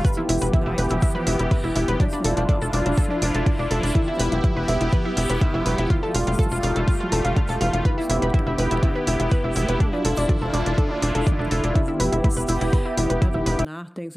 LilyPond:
<<
  \new Staff \with { instrumentName = "Synth arpeggio sound" } { \time 4/4 \key e \phrygian \tempo 4 = 123 <b' b''>16 <e' e''>16 <e' e''>16 <b' b''>16 <e' e''>16 <e' e''>16 <b' b''>16 <e' e''>16 <e' e''>16 <b' b''>16 <e' e''>16 <e' e''>16 <b' b''>16 <e' e''>16 <e' e''>16 <b' b''>16 | <d' d''>16 <d' d''>16 <a' a''>16 <d' d''>16 <d' d''>16 <a' a''>16 <d' d''>16 <d' d''>16 <a' a''>16 <d' d''>16 <d' d''>16 <a' a''>16 <d' d''>16 <d' d''>16 <a' a''>16 <d' d''>16 | <e' e''>16 <e' e''>16 <b' b''>16 <e' e''>16 <e' e''>16 <b' b''>16 <e' e''>16 <e' e''>16 <b' b''>16 <e' e''>16 <e' e''>16 <b' b''>16 <e' e''>16 <e' e''>16 <b' b''>16 <e' e''>16 | <f' f''>16 <a' a''>16 <f' f''>16 <f' f''>16 <a' a''>16 <f' f''>16 <f' f''>16 <a' a''>16 <f' f''>16 <f' f''>16 <a' a''>16 <f' f''>16 <f' f''>16 <a' a''>16 <f' f''>16 <f' f''>16 |
<b' b''>16 <e' e''>16 <e' e''>16 <b' b''>16 <e' e''>16 <e' e''>16 <b' b''>16 <e' e''>16 <e' e''>16 <b' b''>16 <e' e''>16 <e' e''>16 <b' b''>16 <e' e''>16 <e' e''>16 <b' b''>16 | <d' d''>16 <d' d''>16 <a' a''>16 <d' d''>16 <d' d''>16 <a' a''>16 <d' d''>16 <d' d''>16 <a' a''>16 <d' d''>16 <d' d''>16 <a' a''>16 <d' d''>16 <d' d''>16 <a' a''>16 <d' d''>16 | <e' e''>16 <e' e''>16 <b' b''>16 <e' e''>16 <e' e''>16 <b' b''>16 <e' e''>16 <e' e''>16 <b' b''>16 <e' e''>16 <e' e''>16 <b' b''>16 <e' e''>16 <e' e''>16 <b' b''>16 <e' e''>16 | }
  \new Staff \with { instrumentName = "Analog synth pad" } { \time 4/4 \key e \phrygian << { <b g'>1 | <d' f'>1 | <b g'>1 | <a f'>1 |
<b g'>1 | <d' f'>1 | <b g'>1 | } \\ { e1 | e'1~ | e'1 | g1 |
e'1~ | e'1~ | e'1 | } >> }
  \new Staff \with { instrumentName = "Analog synth bass" } { \clef bass \time 4/4 \key e \phrygian r8 e,,16 e,,16 r16 e,,16 e,,16 e,,16 r8 e,,16 e,,16 r16 e,,16 e,,16 e,,16 | r8 e,,16 e,,16 r16 e,,16 e,,16 e,,16 r8 e,,16 e,,16 r16 e,,16 e,,16 e,,16 | r8 e,,16 e,,16 r16 e,,16 e,,16 e,,16 r8 e,,16 e,,16 r16 e,,16 e,,16 e,,16 | r8 e,,16 e,,16 r16 e,,16 e,,16 e,,16 r8 e,,16 e,,16 r16 e,,16 e,,16 e,,16 |
r8 e,,16 e,,16 r16 e,,16 e,,16 e,,16 r8 e,,16 e,,16 r16 e,,16 e,,16 e,,16 | r8 e,,16 e,,16 r16 e,,16 e,,16 e,,16 r8 e,,16 e,,16 r16 e,,16 e,,16 e,,16 | r8 e,,16 e,,16 r16 e,,16 e,,16 e,,16 r8 e,,16 e,,16 r16 e,,16 e,,16 e,,16 | }
  \new DrumStaff \with { instrumentName = "Drums" } \drummode { \time 4/4 <hh bd>8 hho16 hh16 <hh bd>8 hho16 hh16 <hh bd>8 hho16 hh16 <hh bd>8 hho16 hh16 | <hh bd>8 hho16 hh16 <hh bd>8 hho16 hh16 <hh bd>8 hho16 hh16 <hh bd>8 hho16 hh16 | <hh bd>8 hho16 hh16 <hh bd>8 hho16 hh16 <hh bd>8 hho16 hh16 <hh bd>8 hho16 hh16 | <hh bd>8 hho16 hh16 <hh bd>8 hho16 hh16 <hh bd>8 hho16 hh16 <hh bd>8 hho16 hh16 |
<hh bd>8 hho16 hh16 <hh bd>8 hho16 hh16 <hh bd>8 hho16 hh16 <hh bd>8 hho16 hh16 | <hh bd>8 hho16 hh16 <hh bd>8 hho16 hh16 <hh bd>8 hho16 hh16 <hh bd>8 hho16 hh16 | <hh bd>8 hho16 hh16 <hh bd>8 hho16 hh16 <hh bd>8 hho16 hh16 <hh bd>8 hho16 hh16 | }
>>